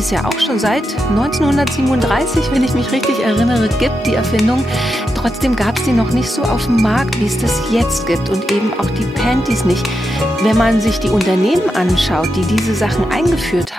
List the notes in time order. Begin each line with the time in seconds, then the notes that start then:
Already playing: G#3 B3 D#4 F#4 G#4 D#5 D#6
0.15 E1, open hi-hat, cabasa
0.31 E4, finger snap, open hi-hat, cabasa
0.49 F#4
0.64 G#4, high conga, cabasa
0.84 D#4, open hi-hat, cabasa
0.95 E1 B3 D#4 F#4 D#5, kick, open hi-hat, cabasa
1.01 G#4
1.33 E1 D#4, cabasa, claves
1.52 open hi-hat, high conga, cabasa
1.67 E4, finger snap, open hi-hat, cabasa
1.86 F#4, open hi-hat
1.97 G#1 B3 F#4 G#4 D#5, kick, low conga
2.01 G#4 A#4, open hi-hat, cabasa
2.20 D#4, open hi-hat, cabasa
2.34 G#1 D#4 B4, kick, open hi-hat, cabasa
2.54 open hi-hat, high conga
2.68 E1 D#4, low conga, cabasa
2.89 open hi-hat, cabasa
3.03 E4 C#5, finger snap, open hi-hat, cabasa
3.23 F#4
3.36 E1 G#4, high conga, cabasa
3.56 D#4, open hi-hat, low conga, cabasa
3.67 E1 B3 D#5
3.71 D#4 F#4 G#4 D#5, kick, open hi-hat, cabasa
4.05 E1 D#4, cabasa, claves
4.24 open hi-hat, high conga, cabasa
4.39 E4, finger snap, open hi-hat, cabasa
4.58 F#4, open hi-hat
4.70 G#1 B3 F#4 G#4 D#5, open hi-hat, low conga, cabasa
4.76 G#4
4.93 D#4, open hi-hat, cabasa, claves
5.07 E1 D#4, kick, open hi-hat, cabasa
5.26 open hi-hat, high conga
5.41 D#4, kick, cabasa
5.60 E1 G#4, open hi-hat, cabasa
5.77 D#4 F#4, finger snap, open hi-hat, cabasa
5.95 B1 D#4
6.09 B1 B4, high conga, cabasa
6.30 F#4, open hi-hat, cabasa
6.40 B1 B3 C#4 D#4 F#4 G#4, kick
6.45 G#4, open hi-hat, cabasa
6.77 B1 D#4, cabasa, claves
6.96 open hi-hat, high conga, cabasa
7.13 F#4, finger snap, open hi-hat, cabasa
7.31 G#4, open hi-hat
7.43 D#2 C#4 D#4 F#4 B4, kick, open hi-hat, low conga, cabasa
7.48 G#4 B4
7.66 D#4, open hi-hat, cabasa
7.80 D#2 D#4 C#5, kick, open hi-hat, cabasa
7.99 open hi-hat, high conga
8.14 B1 D#4, low conga, cabasa
8.34 open hi-hat, cabasa
8.49 F#4 A#4, finger snap, open hi-hat, cabasa
8.67 G#4
8.82 B1 B4, high conga, cabasa
9.01 D#4, open hi-hat, low conga, cabasa
9.15 B1 C#4 D#4, kick, open hi-hat, cabasa
9.19 F#4 G#4 B4
9.50 B1 D#4, cabasa, claves
9.70 open hi-hat, high conga, cabasa
9.85 F#4, finger snap, open hi-hat, cabasa
10.04 G#4, open hi-hat
10.16 D#2 C#4 D#4 F#4 B4, open hi-hat, low conga, cabasa
10.21 G#4 C#5
10.38 D#4, open hi-hat, cabasa, claves
10.53 B1 D#4 D#5, kick, open hi-hat, cabasa
10.71 open hi-hat, high conga
10.87 D#4, kick, cabasa
11.06 B1, open hi-hat, cabasa
11.21 D#4 F#4, finger snap, open hi-hat, cabasa
11.41 G#4
11.55 B4, high conga, cabasa
11.74 D#4, open hi-hat, cabasa
11.86 F#1 E3 B3 C#4 E4, kick, open hi-hat
11.90 C#4 E4 F#4 G#4, cabasa
12.23 F#1 C#4, cabasa, claves
12.43 open hi-hat, high conga, cabasa
12.58 E4, finger snap, open hi-hat, cabasa
12.77 F#4, open hi-hat
12.88 B1 B3 C#4 B4, kick
12.92 E4 F#4 G#4, open hi-hat, low conga, cabasa
13.11 C#4, open hi-hat, cabasa
13.26 B1 C#4 E4, kick, open hi-hat, cabasa
13.45 open hi-hat, high conga
13.60 F#1 C#4, low conga, cabasa